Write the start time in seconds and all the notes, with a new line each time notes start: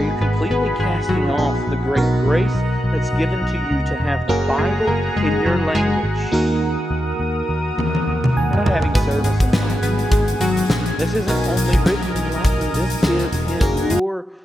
Already playing: G#1 G#2 B3 D#4 F#4 G#4 F#5 B5
0.21 G#1 B3 B4
0.50 G#1 B3 B4
0.79 G#1 G#3 G#4
1.09 G#1 F#3 F#4
1.37 A#1 B3 D#4 F#4 G#4
1.67 A#1
1.95 B1 B2 B3 C#4 F#4 A#4 D#5 F#5 A#5
2.02 D#4
2.26 B1
2.55 B1
2.84 B1
3.13 B1
3.42 B1
3.71 C#2
4.00 E1
4.28 F#1 A#3 C#4 F#4 G#4 A#4 F#5 A#5
4.58 F#1 G#3 G#4
4.87 F#1 A#3 A#4
5.16 F#1 G#3 G#4
5.46 F#1 F#3 F#4
5.75 F#1 G#3 G#4
6.03 G#1
6.32 D#2 D#3 A#3 D#4 F#4 A#4 D#6
6.91 D#2
7.20 D#2
7.49 D#2
7.78 D#2, high tom
7.95 high tom
8.08 D#2
8.24 mid tom
8.37 D#2 G#5
8.53 mid tom
8.66 F#1, floor tom
8.82 floor tom
8.94 G#1 G#2 B3 D#4 F#4 G#4 B4 G#5, kick, closed hi-hat
9.11 closed hi-hat
9.24 G#1 G#3 G#4, closed hi-hat
9.40 kick, closed hi-hat
9.53 G#1 B3 B4, snare
9.70 closed hi-hat
9.82 G#1 B3 B4, closed hi-hat
9.99 closed hi-hat
10.12 G#1 G#3 G#4, kick, closed hi-hat
10.28 closed hi-hat
10.40 G#1 F#3 F#4, closed hi-hat
10.57 closed hi-hat
10.70 A#1, snare
10.86 closed hi-hat
10.99 A#1, closed hi-hat
11.15 closed hi-hat
11.27 B1 B2 B3 D#4 F#4 A#4 D#5, closed hi-hat
11.44 closed hi-hat
11.57 B1, closed hi-hat
11.73 kick, closed hi-hat
11.86 B1, snare
12.03 closed hi-hat
12.15 B1, closed hi-hat
12.32 closed hi-hat
12.44 B1, kick, closed hi-hat
12.61 closed hi-hat
12.74 B1, closed hi-hat
12.90 closed hi-hat
13.03 C#2, snare
13.19 closed hi-hat
13.32 E1, closed hi-hat
13.48 closed hi-hat
13.60 F#1 A#3 C#4 F#4 G#4 A#4 F#5 A#5, kick, closed hi-hat
13.77 closed hi-hat
13.90 F#1 G#3 G#4, closed hi-hat